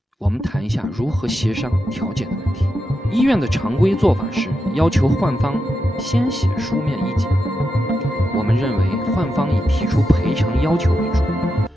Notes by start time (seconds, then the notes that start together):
0.25 G2 D3 A#3 C4 G4 A#4 C5
0.39 D4
0.54 D3
0.68 A#2
0.83 A#3
0.98 D3
1.13 G2
1.28 A#3
1.42 A#2
1.57 D4
1.72 G2
1.87 A#3
2.01 A#3
2.16 D3
2.31 G3
2.46 G2
2.60 G2
2.75 D4
2.90 D3
3.04 A#2
3.19 A#3
3.34 D3
3.48 G2
3.63 A#3
3.78 A#2
3.93 D4
4.07 G2
4.22 A#3
4.36 A#3
4.51 D3
4.66 G3
4.80 G2
4.95 G2 F4
5.10 D4
5.24 D3
5.39 A#2
5.54 A#3
5.69 D3
5.83 G2
5.98 A#3
6.13 A#2
6.27 D4
6.42 G2
6.57 A#3
6.72 A#3
6.87 D3
7.01 G3
7.16 G2
7.30 G2
7.45 D4
7.60 D3
7.74 A#2
7.89 A#3
8.04 D3
8.19 G2
8.34 A#3
8.48 A#2
8.63 D4
8.78 G2
8.92 A#3
9.07 A#3
9.22 D3
9.37 G3
9.51 G2
9.66 D2 A3 A4
9.81 A3
9.95 A2
10.10 F2
10.25 F3
10.40 A2
10.54 D2
10.69 F3
10.84 F2
10.98 A3
11.13 D2
11.28 F3
11.42 F3
11.57 A2